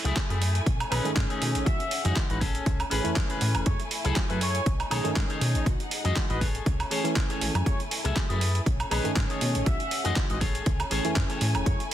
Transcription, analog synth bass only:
0.05 0.12 C#2 medium
0.30 0.60 F#2 medium
0.66 0.84 B1 medium
0.91 1.00 B1 medium
1.05 1.14 G#2 soft
1.16 1.25 G#2 loud
1.42 1.57 B2 medium
1.55 1.63 A1 medium
1.66 1.75 B1 medium
2.05 2.13 F#2 medium
2.30 2.60 A1 loud
2.66 2.84 C#2 medium
2.91 3.00 A1 medium
3.05 3.14 F#2 soft
3.16 3.25 F#2 medium
3.42 3.56 A2 medium
3.55 3.62 E1 medium
3.66 3.75 F#2 medium
4.05 4.13 C#2 medium
4.30 4.60 F#2 medium
4.66 4.84 B1 loud
4.91 5.00 B1 medium
5.05 5.14 G#2 soft
5.16 5.25 G#2 loud
5.41 5.56 B2 medium
5.55 5.62 A1 medium
5.66 5.75 B1 loud
6.05 6.12 F#2 medium
6.30 6.60 A1 loud
6.66 6.84 C#2 loud
7.41 7.50 A1 medium
7.55 7.62 F#2 medium
7.66 7.75 F#2 loud
8.05 8.12 C#2 medium
8.30 8.60 F#2 loud
8.66 8.84 B1 loud
8.91 9.00 B1 medium
9.05 9.14 G#2 soft
9.16 9.25 G#2 loud
9.42 9.57 B2 medium
9.55 9.63 A1 medium
9.66 9.75 B1 medium
10.05 10.13 F#2 medium
10.30 10.60 A1 loud
10.66 10.84 C#2 medium
10.91 11.00 A1 medium
11.05 11.14 F#2 soft
11.16 11.25 F#2 medium
11.41 11.56 A2 medium
11.55 11.62 E1 medium
11.66 11.75 F#2 loud

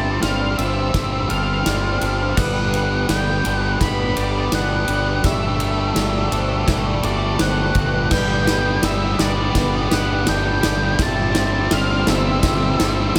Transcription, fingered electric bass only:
0.00 0.19 G1 medium
0.23 0.56 G1 medium
0.58 0.91 G1 medium
0.94 1.27 G1 medium
1.30 1.63 G1 medium
1.66 1.99 G1 medium
2.02 2.35 G1 medium
2.37 3.05 G1 medium
3.09 3.42 G1 medium
3.45 3.78 G1 medium
3.81 4.14 G1 medium
4.17 4.50 G1 medium
4.52 4.86 G1 medium
4.88 5.21 G1 medium
5.24 5.92 G1 medium
5.96 6.29 G1 medium
6.32 6.65 G1 medium
6.68 7.01 G1 medium
7.04 7.37 G1 medium
7.40 7.73 G1 medium
7.75 8.08 G1 medium
8.11 8.79 G1 medium
8.83 9.16 G1 medium
9.19 9.52 G1 medium
9.55 9.88 G1 medium
9.92 10.25 G1 medium
10.28 10.61 G1 medium
10.64 10.97 G1 medium
10.99 11.67 G1 medium
11.72 12.04 G1 medium
12.08 12.40 G1 medium
12.43 12.76 G1 medium
12.80 13.12 G1 medium
13.15 13.18 G1 medium

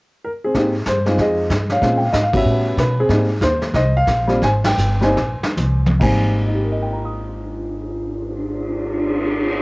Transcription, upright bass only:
0.55 0.85 G#2 medium
0.86 1.17 G2 medium
1.18 1.49 F2 medium
1.50 1.81 G2 medium
1.82 2.12 A#2 medium
2.13 2.44 G#2 medium
2.45 2.76 A2 medium
2.77 3.08 B2 medium
3.09 3.40 G#2 medium
3.41 3.73 D#2 medium
3.73 4.06 C2 medium
4.07 4.41 A#1 medium
4.42 4.77 G#1 medium
4.78 5.15 G1 medium
5.17 5.40 A#1 medium
5.41 muted upright bass stroke soft
5.57 6.00 C2 medium
6.01 9.62 G#1 medium

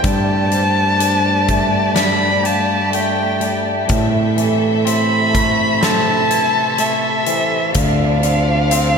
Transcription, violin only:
0.06 1.96 A5 medium
1.97 2.47 B5 medium
2.46 2.95 A5 medium
2.94 3.66 G5 medium
4.88 5.85 B5 medium
5.83 6.82 A5 medium
6.80 7.75 E5 medium
7.76 8.97 F5 medium

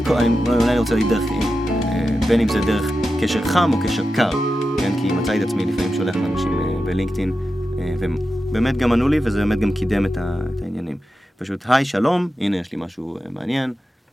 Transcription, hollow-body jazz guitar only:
0.06 0.57 B3 medium
0.06 0.57 D4 medium
0.06 0.57 A4 medium
0.06 0.58 C#5 medium
1.67 1.80 B3 medium
1.67 1.80 F4 medium
1.67 1.80 A4 medium
2.49 2.61 B3 medium
2.49 2.61 D4 medium
2.49 2.62 A4 medium
2.49 2.62 C#5 medium
3.29 3.84 B3 medium
3.29 3.84 D4 medium
3.29 3.84 A4 medium
3.29 3.84 C#5 medium
5.09 5.24 B3 medium
5.09 5.25 F4 medium
5.09 5.25 A4 medium
6.14 6.25 F#3 medium
6.14 6.32 C#4 medium
6.14 6.32 E4 medium
6.14 6.32 A4 medium
6.27 10.59 F#3 medium
6.37 10.69 C#4 medium
6.45 10.78 E4 medium
6.52 10.84 A4 medium

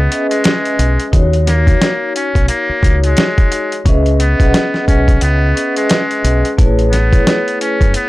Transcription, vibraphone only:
0.00 0.10 C#4 loud
0.00 0.11 G#4 medium
0.00 0.11 B4 medium
0.00 0.12 D#5 medium
0.00 0.13 E5 loud
0.00 1.15 G#5 medium
0.10 1.00 C#4 medium
0.10 1.00 G#4 medium
0.10 1.00 B4 medium
0.10 1.01 D#5 medium
0.10 1.01 E5 medium
1.12 1.57 D#4 medium
1.12 1.58 F#4 medium
1.12 1.59 C#5 loud
1.65 2.67 D#4 medium
1.65 2.68 F#4 medium
1.65 2.69 C#5 medium
2.82 3.72 D#4 medium
2.82 3.73 F#4 medium
2.82 3.74 C#5 medium
3.85 4.31 C#4 medium
3.85 4.31 G#4 medium
3.85 4.31 B4 medium
3.85 4.32 D#5 medium
3.85 4.32 E5 loud
4.39 5.40 C#4 medium
4.39 5.41 G#4 medium
4.39 5.41 B4 medium
4.39 5.41 D#5 medium
4.39 5.42 F#5 medium
5.55 6.45 C#4 medium
5.55 6.45 G#4 medium
5.55 6.46 B4 medium
5.55 6.46 D#5 medium
5.55 6.46 E5 medium
6.57 7.03 A3 medium
6.57 7.03 E4 medium
6.57 7.04 G#4 medium
6.57 7.04 B4 medium
6.57 7.04 C#5 medium
7.11 8.08 A3 medium
7.11 8.08 E4 medium
7.11 8.08 G#4 medium
7.11 8.08 B4 medium
7.11 8.08 C#5 medium

